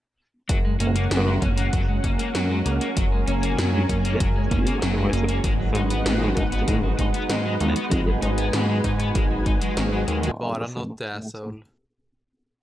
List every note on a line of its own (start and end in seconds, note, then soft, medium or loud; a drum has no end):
0.49 0.77 F#1 loud
0.49 0.57 F#3 medium
0.49 10.31 G#3 medium
0.49 5.40 C#4 medium
0.49 10.31 F#4 medium
0.49 5.40 A#4 medium
0.49 2.94 F#5 medium
0.49 kick loud
0.49 closed hi-hat medium
0.65 0.73 G#3 medium
0.80 1.08 F#1 medium
0.80 0.95 A#3 medium
0.80 0.85 C#4 loud
0.80 closed hi-hat medium
0.96 1.03 A#3 medium
0.96 1.09 C#4 medium
0.96 closed hi-hat medium
1.11 1.39 F#1 medium
1.11 1.23 F#3 loud
1.11 1.19 F#3 medium
1.11 snare loud
1.11 closed hi-hat loud
1.26 1.34 F#3 medium
1.26 1.35 G#3 medium
1.42 1.70 F#1 loud
1.42 1.57 A#3 medium
1.42 1.47 C#4 loud
1.42 kick loud
1.42 closed hi-hat medium
1.57 1.65 A#3 medium
1.57 1.71 C#4 medium
1.57 closed hi-hat medium
1.73 2.01 F#1 medium
1.73 1.81 F#3 medium
1.73 kick loud
1.73 closed hi-hat loud
1.88 1.96 G#3 medium
2.04 2.18 F#1 medium
2.04 2.19 A#3 medium
2.04 2.08 C#4 medium
2.04 kick medium
2.04 closed hi-hat medium
2.19 2.27 A#3 medium
2.19 2.33 C#4 medium
2.19 closed hi-hat medium
2.35 2.62 F#2 medium
2.35 2.46 F#3 loud
2.35 2.43 F#3 medium
2.35 snare loud
2.35 closed hi-hat medium
2.50 2.58 F#3 medium
2.50 2.58 G#3 medium
2.66 2.80 C#2 medium
2.66 2.80 A#3 medium
2.66 2.70 C#4 loud
2.66 closed hi-hat medium
2.81 2.89 A#3 medium
2.81 2.95 C#4 medium
2.81 closed hi-hat medium
2.97 3.24 F#1 medium
2.97 3.04 F#3 medium
2.97 3.05 F#3 medium
2.97 5.42 G#5 medium
2.97 kick loud
2.97 closed hi-hat medium
3.12 3.20 G#3 medium
3.27 3.55 F#1 medium
3.27 3.42 A#3 medium
3.27 3.32 C#4 loud
3.27 closed hi-hat medium
3.43 3.51 A#3 medium
3.43 3.57 C#4 medium
3.43 closed hi-hat medium
3.58 3.86 F#2 loud
3.58 3.70 F#3 loud
3.58 3.67 F#3 medium
3.58 snare loud
3.58 closed hi-hat loud
3.74 3.82 F#3 medium
3.74 3.82 G#3 medium
3.89 4.17 F#2 medium
3.89 4.04 A#3 medium
3.89 3.94 C#4 loud
3.89 kick medium
3.89 closed hi-hat medium
4.05 4.13 A#3 medium
4.05 4.18 C#4 medium
4.05 closed hi-hat medium
4.20 4.48 F#1 medium
4.20 4.28 F#3 medium
4.20 kick loud
4.20 closed hi-hat loud
4.36 4.44 G#3 medium
4.51 4.65 F#1 medium
4.51 4.66 A#3 medium
4.51 4.56 C#4 loud
4.51 kick loud
4.51 closed hi-hat medium
4.67 4.74 A#3 medium
4.67 4.80 C#4 medium
4.67 closed hi-hat medium
4.82 5.10 F#1 medium
4.82 4.94 F#3 loud
4.82 4.90 F#3 medium
4.82 snare loud
4.82 closed hi-hat medium
4.98 5.05 F#3 medium
4.98 5.06 G#3 medium
5.13 5.41 F#1 loud
5.13 5.28 A#3 medium
5.13 5.18 C#4 loud
5.13 closed hi-hat medium
5.29 5.36 A#3 medium
5.29 5.42 C#4 medium
5.29 closed hi-hat medium
5.44 5.72 G#1 medium
5.44 5.52 D#3 medium
5.44 5.52 G#3 medium
5.44 10.31 D#4 medium
5.44 10.31 B4 medium
5.44 7.89 F#5 medium
5.44 kick loud
5.44 closed hi-hat medium
5.60 5.68 F#3 medium
5.75 6.03 G#1 medium
5.75 5.90 G#3 medium
5.75 5.80 D#4 loud
5.75 closed hi-hat medium
5.90 6.04 B3 medium
5.90 5.98 B3 medium
5.90 closed hi-hat medium
6.06 6.34 G#1 medium
6.06 6.14 D#3 medium
6.06 6.18 G#3 loud
6.06 snare loud
6.06 closed hi-hat loud
6.21 6.29 F#3 medium
6.21 6.29 G#3 medium
6.37 6.65 G#1 loud
6.37 6.52 G#3 medium
6.37 6.41 D#4 loud
6.37 kick loud
6.37 closed hi-hat medium
6.52 6.66 B3 medium
6.52 6.60 B3 medium
6.52 closed hi-hat medium
6.68 6.95 G#1 medium
6.68 6.76 D#3 medium
6.68 6.75 G#3 medium
6.68 kick loud
6.68 closed hi-hat medium
6.83 6.91 F#3 medium
6.99 7.13 G#1 medium
6.99 7.13 G#3 medium
6.99 7.03 D#4 medium
6.99 kick medium
6.99 closed hi-hat medium
7.14 7.22 B3 medium
7.14 7.28 B3 medium
7.14 closed hi-hat medium
7.30 7.57 G#2 medium
7.30 7.38 D#3 medium
7.30 7.41 G#3 loud
7.30 snare loud
7.30 closed hi-hat medium
7.45 7.53 F#3 medium
7.45 7.53 G#3 medium
7.60 7.74 D#2 medium
7.60 7.75 G#3 medium
7.60 7.65 D#4 loud
7.60 closed hi-hat medium
7.76 7.84 B3 medium
7.76 7.90 B3 medium
7.76 closed hi-hat medium
7.91 8.19 G#1 medium
7.91 8.00 D#3 medium
7.91 7.99 G#3 medium
7.91 10.31 G#5 medium
7.91 kick loud
7.91 closed hi-hat medium
8.07 8.15 F#3 medium
8.22 8.50 G#1 medium
8.22 8.37 G#3 medium
8.22 8.27 D#4 loud
8.22 closed hi-hat medium
8.38 8.51 B3 medium
8.38 8.46 B3 medium
8.38 closed hi-hat medium
8.53 8.81 G#2 medium
8.53 8.61 D#3 medium
8.53 8.65 G#3 loud
8.53 snare loud
8.53 closed hi-hat loud
8.69 8.77 F#3 medium
8.69 8.77 G#3 medium
8.84 9.12 G#2 medium
8.84 8.99 G#3 medium
8.84 8.89 D#4 loud
8.84 kick medium
8.84 closed hi-hat medium
9.00 9.07 B3 medium
9.00 9.13 B3 medium
9.00 closed hi-hat medium
9.15 9.43 G#1 medium
9.15 9.23 D#3 medium
9.15 9.23 G#3 medium
9.15 kick loud
9.15 closed hi-hat medium
9.31 9.39 F#3 medium
9.46 9.60 G#1 medium
9.46 9.54 G#3 medium
9.46 9.51 D#4 medium
9.46 kick loud
9.46 closed hi-hat medium
9.61 9.70 F#3 medium
9.61 9.73 G#3 medium
9.61 closed hi-hat medium
9.77 10.05 G#1 loud
9.77 9.90 D#3 loud
9.77 9.82 G#3 medium
9.77 snare loud
9.77 closed hi-hat medium
9.92 10.07 F#3 medium
9.92 10.00 G#3 medium
10.08 10.31 D#2 medium
10.08 10.21 D#3 medium
10.08 10.16 G#3 medium
10.08 closed hi-hat medium
10.23 10.31 F#3 medium
10.23 10.28 G#3 medium
10.23 closed hi-hat medium